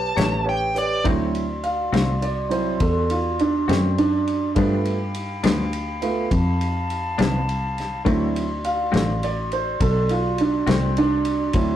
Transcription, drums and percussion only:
0, 0, Header, 1, 2, 480
1, 0, Start_track
1, 0, Tempo, 583090
1, 864, Time_signature, 12, 3, 24, 8
1, 9676, End_track
2, 0, Start_track
2, 0, Title_t, "Drums"
2, 144, Note_on_c, 9, 42, 67
2, 161, Note_on_c, 9, 38, 96
2, 226, Note_off_c, 9, 42, 0
2, 244, Note_off_c, 9, 38, 0
2, 626, Note_on_c, 9, 42, 54
2, 708, Note_off_c, 9, 42, 0
2, 866, Note_on_c, 9, 36, 103
2, 867, Note_on_c, 9, 51, 71
2, 948, Note_off_c, 9, 36, 0
2, 949, Note_off_c, 9, 51, 0
2, 1109, Note_on_c, 9, 51, 58
2, 1192, Note_off_c, 9, 51, 0
2, 1347, Note_on_c, 9, 51, 55
2, 1429, Note_off_c, 9, 51, 0
2, 1593, Note_on_c, 9, 51, 67
2, 1611, Note_on_c, 9, 38, 89
2, 1676, Note_off_c, 9, 51, 0
2, 1693, Note_off_c, 9, 38, 0
2, 1830, Note_on_c, 9, 51, 59
2, 1912, Note_off_c, 9, 51, 0
2, 2068, Note_on_c, 9, 51, 60
2, 2150, Note_off_c, 9, 51, 0
2, 2306, Note_on_c, 9, 51, 72
2, 2309, Note_on_c, 9, 36, 101
2, 2388, Note_off_c, 9, 51, 0
2, 2392, Note_off_c, 9, 36, 0
2, 2550, Note_on_c, 9, 51, 63
2, 2632, Note_off_c, 9, 51, 0
2, 2794, Note_on_c, 9, 51, 54
2, 2876, Note_off_c, 9, 51, 0
2, 3040, Note_on_c, 9, 51, 71
2, 3057, Note_on_c, 9, 38, 101
2, 3122, Note_off_c, 9, 51, 0
2, 3139, Note_off_c, 9, 38, 0
2, 3279, Note_on_c, 9, 51, 66
2, 3361, Note_off_c, 9, 51, 0
2, 3519, Note_on_c, 9, 51, 53
2, 3602, Note_off_c, 9, 51, 0
2, 3753, Note_on_c, 9, 51, 75
2, 3756, Note_on_c, 9, 36, 106
2, 3835, Note_off_c, 9, 51, 0
2, 3838, Note_off_c, 9, 36, 0
2, 3996, Note_on_c, 9, 51, 60
2, 4078, Note_off_c, 9, 51, 0
2, 4235, Note_on_c, 9, 51, 67
2, 4318, Note_off_c, 9, 51, 0
2, 4475, Note_on_c, 9, 51, 90
2, 4492, Note_on_c, 9, 38, 98
2, 4557, Note_off_c, 9, 51, 0
2, 4574, Note_off_c, 9, 38, 0
2, 4717, Note_on_c, 9, 51, 65
2, 4799, Note_off_c, 9, 51, 0
2, 4956, Note_on_c, 9, 51, 64
2, 5038, Note_off_c, 9, 51, 0
2, 5197, Note_on_c, 9, 36, 108
2, 5198, Note_on_c, 9, 51, 74
2, 5279, Note_off_c, 9, 36, 0
2, 5280, Note_off_c, 9, 51, 0
2, 5441, Note_on_c, 9, 51, 58
2, 5524, Note_off_c, 9, 51, 0
2, 5681, Note_on_c, 9, 51, 58
2, 5763, Note_off_c, 9, 51, 0
2, 5916, Note_on_c, 9, 51, 69
2, 5933, Note_on_c, 9, 38, 99
2, 5998, Note_off_c, 9, 51, 0
2, 6016, Note_off_c, 9, 38, 0
2, 6164, Note_on_c, 9, 51, 61
2, 6246, Note_off_c, 9, 51, 0
2, 6404, Note_on_c, 9, 51, 53
2, 6422, Note_on_c, 9, 38, 33
2, 6487, Note_off_c, 9, 51, 0
2, 6504, Note_off_c, 9, 38, 0
2, 6637, Note_on_c, 9, 36, 100
2, 6638, Note_on_c, 9, 51, 71
2, 6720, Note_off_c, 9, 36, 0
2, 6721, Note_off_c, 9, 51, 0
2, 6883, Note_on_c, 9, 51, 64
2, 6966, Note_off_c, 9, 51, 0
2, 7116, Note_on_c, 9, 51, 62
2, 7198, Note_off_c, 9, 51, 0
2, 7356, Note_on_c, 9, 51, 74
2, 7373, Note_on_c, 9, 38, 108
2, 7439, Note_off_c, 9, 51, 0
2, 7456, Note_off_c, 9, 38, 0
2, 7598, Note_on_c, 9, 51, 65
2, 7681, Note_off_c, 9, 51, 0
2, 7834, Note_on_c, 9, 51, 62
2, 7916, Note_off_c, 9, 51, 0
2, 8072, Note_on_c, 9, 36, 113
2, 8072, Note_on_c, 9, 51, 88
2, 8154, Note_off_c, 9, 36, 0
2, 8155, Note_off_c, 9, 51, 0
2, 8308, Note_on_c, 9, 51, 70
2, 8390, Note_off_c, 9, 51, 0
2, 8547, Note_on_c, 9, 51, 66
2, 8629, Note_off_c, 9, 51, 0
2, 8786, Note_on_c, 9, 51, 77
2, 8803, Note_on_c, 9, 38, 104
2, 8868, Note_off_c, 9, 51, 0
2, 8885, Note_off_c, 9, 38, 0
2, 9029, Note_on_c, 9, 51, 64
2, 9111, Note_off_c, 9, 51, 0
2, 9260, Note_on_c, 9, 51, 66
2, 9342, Note_off_c, 9, 51, 0
2, 9494, Note_on_c, 9, 51, 77
2, 9500, Note_on_c, 9, 36, 103
2, 9576, Note_off_c, 9, 51, 0
2, 9583, Note_off_c, 9, 36, 0
2, 9676, End_track
0, 0, End_of_file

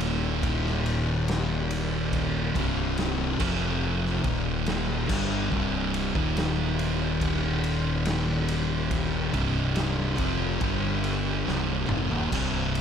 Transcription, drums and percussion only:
0, 0, Header, 1, 2, 480
1, 0, Start_track
1, 0, Tempo, 848656
1, 1204, Time_signature, 4, 2, 24, 8
1, 7240, End_track
2, 0, Start_track
2, 0, Title_t, "Drums"
2, 3, Note_on_c, 9, 51, 70
2, 60, Note_off_c, 9, 51, 0
2, 244, Note_on_c, 9, 36, 112
2, 244, Note_on_c, 9, 51, 108
2, 300, Note_off_c, 9, 51, 0
2, 301, Note_off_c, 9, 36, 0
2, 375, Note_on_c, 9, 38, 36
2, 431, Note_off_c, 9, 38, 0
2, 486, Note_on_c, 9, 51, 73
2, 542, Note_off_c, 9, 51, 0
2, 725, Note_on_c, 9, 51, 106
2, 733, Note_on_c, 9, 38, 124
2, 781, Note_off_c, 9, 51, 0
2, 790, Note_off_c, 9, 38, 0
2, 965, Note_on_c, 9, 51, 85
2, 1021, Note_off_c, 9, 51, 0
2, 1204, Note_on_c, 9, 36, 98
2, 1204, Note_on_c, 9, 51, 94
2, 1260, Note_off_c, 9, 36, 0
2, 1261, Note_off_c, 9, 51, 0
2, 1444, Note_on_c, 9, 36, 122
2, 1446, Note_on_c, 9, 51, 74
2, 1501, Note_off_c, 9, 36, 0
2, 1503, Note_off_c, 9, 51, 0
2, 1683, Note_on_c, 9, 51, 98
2, 1691, Note_on_c, 9, 38, 109
2, 1739, Note_off_c, 9, 51, 0
2, 1748, Note_off_c, 9, 38, 0
2, 1922, Note_on_c, 9, 49, 98
2, 1923, Note_on_c, 9, 36, 103
2, 1978, Note_off_c, 9, 49, 0
2, 1979, Note_off_c, 9, 36, 0
2, 2293, Note_on_c, 9, 38, 34
2, 2349, Note_off_c, 9, 38, 0
2, 2399, Note_on_c, 9, 51, 64
2, 2401, Note_on_c, 9, 36, 105
2, 2455, Note_off_c, 9, 51, 0
2, 2458, Note_off_c, 9, 36, 0
2, 2638, Note_on_c, 9, 51, 102
2, 2646, Note_on_c, 9, 38, 111
2, 2694, Note_off_c, 9, 51, 0
2, 2703, Note_off_c, 9, 38, 0
2, 2880, Note_on_c, 9, 49, 108
2, 2882, Note_on_c, 9, 36, 107
2, 2937, Note_off_c, 9, 49, 0
2, 2938, Note_off_c, 9, 36, 0
2, 3122, Note_on_c, 9, 36, 101
2, 3178, Note_off_c, 9, 36, 0
2, 3360, Note_on_c, 9, 51, 77
2, 3417, Note_off_c, 9, 51, 0
2, 3481, Note_on_c, 9, 36, 108
2, 3537, Note_off_c, 9, 36, 0
2, 3601, Note_on_c, 9, 51, 101
2, 3609, Note_on_c, 9, 38, 113
2, 3657, Note_off_c, 9, 51, 0
2, 3666, Note_off_c, 9, 38, 0
2, 3841, Note_on_c, 9, 51, 76
2, 3898, Note_off_c, 9, 51, 0
2, 4080, Note_on_c, 9, 36, 105
2, 4080, Note_on_c, 9, 51, 108
2, 4137, Note_off_c, 9, 36, 0
2, 4137, Note_off_c, 9, 51, 0
2, 4320, Note_on_c, 9, 51, 76
2, 4376, Note_off_c, 9, 51, 0
2, 4556, Note_on_c, 9, 51, 113
2, 4564, Note_on_c, 9, 38, 110
2, 4612, Note_off_c, 9, 51, 0
2, 4621, Note_off_c, 9, 38, 0
2, 4799, Note_on_c, 9, 51, 90
2, 4855, Note_off_c, 9, 51, 0
2, 5039, Note_on_c, 9, 51, 105
2, 5040, Note_on_c, 9, 36, 106
2, 5095, Note_off_c, 9, 51, 0
2, 5097, Note_off_c, 9, 36, 0
2, 5281, Note_on_c, 9, 36, 106
2, 5281, Note_on_c, 9, 51, 78
2, 5337, Note_off_c, 9, 36, 0
2, 5338, Note_off_c, 9, 51, 0
2, 5517, Note_on_c, 9, 51, 112
2, 5526, Note_on_c, 9, 38, 118
2, 5574, Note_off_c, 9, 51, 0
2, 5582, Note_off_c, 9, 38, 0
2, 5758, Note_on_c, 9, 51, 70
2, 5761, Note_on_c, 9, 36, 98
2, 5815, Note_off_c, 9, 51, 0
2, 5818, Note_off_c, 9, 36, 0
2, 6000, Note_on_c, 9, 51, 93
2, 6002, Note_on_c, 9, 36, 109
2, 6056, Note_off_c, 9, 51, 0
2, 6058, Note_off_c, 9, 36, 0
2, 6243, Note_on_c, 9, 51, 68
2, 6299, Note_off_c, 9, 51, 0
2, 6494, Note_on_c, 9, 38, 64
2, 6550, Note_off_c, 9, 38, 0
2, 6724, Note_on_c, 9, 45, 102
2, 6781, Note_off_c, 9, 45, 0
2, 6850, Note_on_c, 9, 43, 81
2, 6907, Note_off_c, 9, 43, 0
2, 6969, Note_on_c, 9, 36, 106
2, 6970, Note_on_c, 9, 49, 100
2, 6970, Note_on_c, 9, 55, 87
2, 7026, Note_off_c, 9, 36, 0
2, 7027, Note_off_c, 9, 49, 0
2, 7027, Note_off_c, 9, 55, 0
2, 7212, Note_on_c, 9, 51, 79
2, 7240, Note_off_c, 9, 51, 0
2, 7240, End_track
0, 0, End_of_file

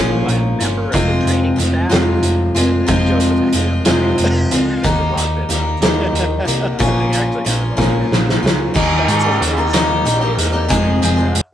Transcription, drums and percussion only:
0, 0, Header, 1, 2, 480
1, 0, Start_track
1, 0, Tempo, 650759
1, 692, Time_signature, 6, 3, 24, 8
1, 8419, End_track
2, 0, Start_track
2, 0, Title_t, "Drums"
2, 211, Note_on_c, 9, 42, 48
2, 284, Note_off_c, 9, 42, 0
2, 446, Note_on_c, 9, 42, 52
2, 520, Note_off_c, 9, 42, 0
2, 692, Note_on_c, 9, 36, 93
2, 699, Note_on_c, 9, 42, 75
2, 766, Note_off_c, 9, 36, 0
2, 772, Note_off_c, 9, 42, 0
2, 938, Note_on_c, 9, 42, 54
2, 1011, Note_off_c, 9, 42, 0
2, 1175, Note_on_c, 9, 42, 56
2, 1249, Note_off_c, 9, 42, 0
2, 1413, Note_on_c, 9, 42, 66
2, 1421, Note_on_c, 9, 38, 91
2, 1487, Note_off_c, 9, 42, 0
2, 1495, Note_off_c, 9, 38, 0
2, 1644, Note_on_c, 9, 42, 55
2, 1717, Note_off_c, 9, 42, 0
2, 1889, Note_on_c, 9, 42, 64
2, 1962, Note_off_c, 9, 42, 0
2, 2125, Note_on_c, 9, 42, 73
2, 2129, Note_on_c, 9, 36, 105
2, 2198, Note_off_c, 9, 42, 0
2, 2202, Note_off_c, 9, 36, 0
2, 2360, Note_on_c, 9, 42, 57
2, 2434, Note_off_c, 9, 42, 0
2, 2601, Note_on_c, 9, 42, 58
2, 2674, Note_off_c, 9, 42, 0
2, 2840, Note_on_c, 9, 42, 72
2, 2847, Note_on_c, 9, 38, 95
2, 2914, Note_off_c, 9, 42, 0
2, 2921, Note_off_c, 9, 38, 0
2, 3083, Note_on_c, 9, 42, 59
2, 3156, Note_off_c, 9, 42, 0
2, 3329, Note_on_c, 9, 42, 61
2, 3403, Note_off_c, 9, 42, 0
2, 3573, Note_on_c, 9, 36, 94
2, 3574, Note_on_c, 9, 42, 73
2, 3647, Note_off_c, 9, 36, 0
2, 3648, Note_off_c, 9, 42, 0
2, 3817, Note_on_c, 9, 42, 57
2, 3890, Note_off_c, 9, 42, 0
2, 4056, Note_on_c, 9, 42, 53
2, 4130, Note_off_c, 9, 42, 0
2, 4292, Note_on_c, 9, 42, 66
2, 4300, Note_on_c, 9, 38, 92
2, 4366, Note_off_c, 9, 42, 0
2, 4373, Note_off_c, 9, 38, 0
2, 4538, Note_on_c, 9, 42, 54
2, 4612, Note_off_c, 9, 42, 0
2, 4778, Note_on_c, 9, 42, 58
2, 4852, Note_off_c, 9, 42, 0
2, 5018, Note_on_c, 9, 36, 95
2, 5021, Note_on_c, 9, 42, 66
2, 5092, Note_off_c, 9, 36, 0
2, 5095, Note_off_c, 9, 42, 0
2, 5256, Note_on_c, 9, 42, 51
2, 5330, Note_off_c, 9, 42, 0
2, 5504, Note_on_c, 9, 42, 58
2, 5578, Note_off_c, 9, 42, 0
2, 5739, Note_on_c, 9, 36, 66
2, 5753, Note_on_c, 9, 38, 49
2, 5813, Note_off_c, 9, 36, 0
2, 5827, Note_off_c, 9, 38, 0
2, 5993, Note_on_c, 9, 38, 69
2, 6066, Note_off_c, 9, 38, 0
2, 6116, Note_on_c, 9, 38, 57
2, 6190, Note_off_c, 9, 38, 0
2, 6241, Note_on_c, 9, 38, 85
2, 6315, Note_off_c, 9, 38, 0
2, 6459, Note_on_c, 9, 36, 105
2, 6464, Note_on_c, 9, 49, 102
2, 6533, Note_off_c, 9, 36, 0
2, 6538, Note_off_c, 9, 49, 0
2, 6701, Note_on_c, 9, 42, 67
2, 6774, Note_off_c, 9, 42, 0
2, 6950, Note_on_c, 9, 42, 67
2, 7023, Note_off_c, 9, 42, 0
2, 7180, Note_on_c, 9, 42, 88
2, 7187, Note_on_c, 9, 38, 99
2, 7253, Note_off_c, 9, 42, 0
2, 7261, Note_off_c, 9, 38, 0
2, 7424, Note_on_c, 9, 42, 67
2, 7498, Note_off_c, 9, 42, 0
2, 7661, Note_on_c, 9, 42, 65
2, 7735, Note_off_c, 9, 42, 0
2, 7895, Note_on_c, 9, 36, 98
2, 7900, Note_on_c, 9, 42, 82
2, 7969, Note_off_c, 9, 36, 0
2, 7973, Note_off_c, 9, 42, 0
2, 8133, Note_on_c, 9, 42, 62
2, 8207, Note_off_c, 9, 42, 0
2, 8372, Note_on_c, 9, 42, 65
2, 8419, Note_off_c, 9, 42, 0
2, 8419, End_track
0, 0, End_of_file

